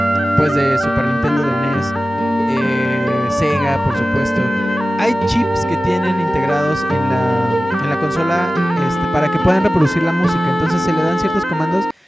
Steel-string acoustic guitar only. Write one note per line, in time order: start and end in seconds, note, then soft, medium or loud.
0.00 1.73 G2 medium
0.00 0.82 A#3 medium
0.00 0.14 D4 medium
0.00 0.38 G4 soft
0.14 0.59 D4 soft
0.38 1.06 G4 medium
0.60 1.29 D4 medium
0.83 2.18 A#3 medium
1.06 1.51 G4 medium
1.30 1.95 D4 medium
1.51 2.39 G4 soft
1.74 3.50 G2 medium
1.96 2.84 D4 soft
2.18 3.95 A#3 soft
2.39 3.05 A4 soft
2.63 4.36 G3 soft
2.85 3.29 D4 medium
3.07 3.51 A4 medium
3.30 3.72 D4 soft
3.51 5.20 G2 medium
3.73 4.56 D4 soft
3.95 5.63 A#3 medium
4.16 4.79 A4 medium
4.36 6.05 G3 medium
4.57 4.99 D4 soft
5.00 5.30 D4 soft
5.21 6.89 G2 medium
5.21 5.84 A#4 medium
5.43 6.26 G4 soft
5.63 7.29 C4 medium
5.85 6.46 A#4 medium
6.05 7.70 G3 medium
6.28 6.68 G4 medium
6.47 6.89 A#4 medium
6.69 7.10 G4 soft
6.90 8.64 G2 medium
6.90 7.49 A#4 medium
7.11 7.91 G4 soft
7.30 8.96 C4 medium
7.50 8.12 A#4 medium
7.72 8.55 G3 medium
7.92 8.33 G4 soft
8.14 8.55 A#4 medium
8.34 8.63 G4 soft
8.55 10.23 F3 medium
8.55 9.18 A4 medium
8.76 9.59 D#4 medium
8.96 9.38 C4 medium
9.39 10.64 C4 medium
9.60 10.02 D#4 medium
9.81 10.23 A4 medium
10.03 10.43 D#4 soft
10.23 11.91 F3 medium
10.23 10.84 A4 medium
10.44 11.27 D#4 medium
10.66 11.07 C4 medium
10.85 11.49 A4 medium
11.08 11.91 C4 medium
11.28 11.70 D#4 medium
11.71 11.91 D#4 soft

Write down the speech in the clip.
pues de Super Nintendo, de NES, eh, Sega, por supuesto, hay chips que tienen integrados en la, en la consola este, para que puedan reproducir la música. Entonces se le dan ciertos comandos